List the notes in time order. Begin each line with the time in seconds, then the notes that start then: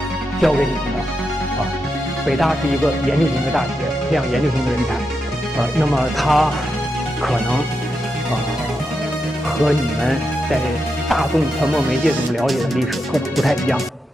Already playing: F#1 F#3 A#3 C#4 A#5
0.10 F#3 C#5
0.21 A#3 F#4
0.32 F#3 F#4 A#5
0.43 C#4 C#5
0.54 F#3 F#4
0.64 F#4
0.75 F#3 D#5
0.86 A#3 F#4
0.97 F#3 F#4 G#5
1.08 C#4 D#5
1.19 F#3 F#4
1.29 F#4 F5
1.40 F#3 F#4
1.51 A#3 F#4
1.62 F#3 F#5
1.73 C#4 F#4
1.84 C#2 F3 G#3 C#5 F5
1.95 C#4
2.06 F3 C#4
2.17 F4 C#5
2.27 F3 C#4
2.38 G#3 C#4
2.49 F3 D#5 F5
2.60 C#4
2.71 F3 C#4
2.82 F4 D#5
2.93 F3 C#4
3.04 G#3 F5
3.14 F3 C#4 F5
3.25 C#4
3.36 F3 F#5
3.47 C#4 F4
3.58 F3 F5
3.69 G#3 G#4
3.80 F3 G#4 C#5
3.90 C#4 F5
4.01 F3 G#4
4.12 F4 G#4
4.23 F3 F5
4.34 G#3 G#4
4.45 F3 G#4 A#4
4.56 C#4 F5
4.67 C#4 G#4
4.77 C4 C#5
4.88 F4 G#4
4.99 G#3 G#4
5.10 C#4 A#4
5.21 F4 G#4
5.32 B1 D#3 F#3 B3 D#5
5.43 G#3 G#4
5.53 D#3 G#4
5.64 B3 D#5
5.75 D#3 G#4
5.86 D#4 G#4
5.97 D#3 F5
6.08 G#3 G#4
6.19 D#3 G#4
6.30 B3 F5
6.40 D#3 G#4
6.51 D#4 F#5
6.62 D#3 G#4 G#5
6.73 G#3 G#4
6.84 D#3 G#5
6.95 B3 G#4
7.06 D#3 F#5
7.16 D#4 G#4
7.27 D#3 G#4 F#5
7.38 G#3 F#5
7.49 D#3 G#4
7.60 B3 G#4
7.71 D#3 G#5
7.82 D#4 G#4
7.93 D#3 G#4 F5
8.04 G#3 G#5
8.14 D#3 G#4
8.25 B3 A#5
8.36 D#3 G#4
8.47 D#4 G#4
8.58 D#3 B5
8.69 G#3 G#4
8.80 D#2 D#3 F#3 A#3 D#5
8.90 A#3 D#4
9.01 D#3 D#4
9.12 D#4 D#5
9.23 D#3 D#4
9.34 D#4 F#4
9.45 D#3 F5
9.56 A#3 D#4
9.67 D#3 D#4
9.77 D#4 F5
9.88 D#3 D#4
9.99 F#4 F#5
10.10 D#3 D#4 G#5
10.21 A#3 D#4
10.32 D#3 G#5
10.43 D#4
10.54 D#3 D#5
10.64 D#4 F#4
10.75 D#3 D#4 F5
10.86 A#3 D#5
10.97 D#3 D#4
11.08 D#4
11.19 D#3 F5
11.29 D#4 F#4
11.40 D#3 D#4 D#5, reverse cymbal
11.51 A#3 F5
11.62 A#3 D#4
11.73 A#3 F#5
11.84 F#3 D#4
11.95 A#3 D#4
12.06 A#3 G#5
12.16 F#3 D#4
12.27 F#2 C#3 F#3 A#3 F#4 A#4 C#5, closed hi-hat, riser, shekere
12.38 C#4, closed hi-hat
12.49 F#3 C#4, open hi-hat, shekere
12.60 F#4 A#4, closed hi-hat, mid tom, shekere
12.71 F#3 C#4, closed hi-hat, shekere
12.82 A#3 C#4, closed hi-hat
12.92 F#3 F#4 A#4, open hi-hat, shekere
13.03 C#4, closed hi-hat, shekere
13.14 F#3 C#4, closed hi-hat, shekere
13.25 F#4 G#4 B4, closed hi-hat
13.36 F#3 C#4, open hi-hat, shekere
13.47 A#3 A#4 C#5, closed hi-hat, shekere
13.58 F#3 C#4, closed hi-hat, shekere
13.69 C#4, closed hi-hat, mid tom
13.79 F#3 F#4 D#5, open hi-hat, shekere